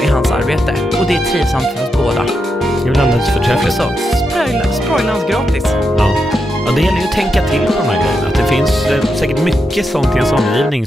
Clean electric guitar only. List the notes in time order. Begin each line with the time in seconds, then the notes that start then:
0.08 muted clean electric guitar stroke
0.24 A#3 F4 G4
0.41 muted clean electric guitar stroke
0.58 muted clean electric guitar stroke
0.75 A#3 F4 G4
0.92 muted clean electric guitar stroke
1.25 A#3 F4 G4
1.42 muted clean electric guitar stroke
1.60 muted clean electric guitar stroke
1.77 muted clean electric guitar stroke
2.10 A#3 F4 G4
2.28 muted clean electric guitar stroke
2.60 A#3 F4 A#4
2.78 muted clean electric guitar stroke
2.95 A#3 F4 G4
3.12 muted clean electric guitar stroke
3.29 muted clean electric guitar stroke
3.45 A#3 F4 G4
3.62 muted clean electric guitar stroke
3.96 A#3 F4 G4
4.30 muted clean electric guitar stroke
4.47 muted clean electric guitar stroke
4.80 A#3 F4 G4
4.97 muted clean electric guitar stroke
5.31 A#3 E4 A#4
5.48 muted clean electric guitar stroke
5.64 C4 D#4 G#4
5.81 muted clean electric guitar stroke
5.98 muted clean electric guitar stroke
6.15 C4 D#4 G#4
6.32 muted clean electric guitar stroke
6.65 C4 D#4 G#4
6.82 muted clean electric guitar stroke
6.99 muted clean electric guitar stroke
7.16 muted clean electric guitar stroke
7.49 C4 D#4 G#4
7.66 muted clean electric guitar stroke
8.00 C4 D#4 A#4
8.18 muted clean electric guitar stroke
8.34 C4 D#4 G#4
8.51 muted clean electric guitar stroke
8.68 muted clean electric guitar stroke
8.85 C4 D#4 G#4
9.02 muted clean electric guitar stroke
9.35 C4 D#4 G#4
9.52 muted clean electric guitar stroke
9.69 muted clean electric guitar stroke
9.86 muted clean electric guitar stroke
10.19 C4 D#4 G#4
10.36 muted clean electric guitar stroke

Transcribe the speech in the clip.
i hans arbete och det är trivsamt för oss båda. Det är väl alldeles förträffligt. Också sprojla- sprojlans gratis. Ja. ja, det gäller ju att tänka till på de här grejerna. Att det finns eh, säkert mycket sånt i ens omgivning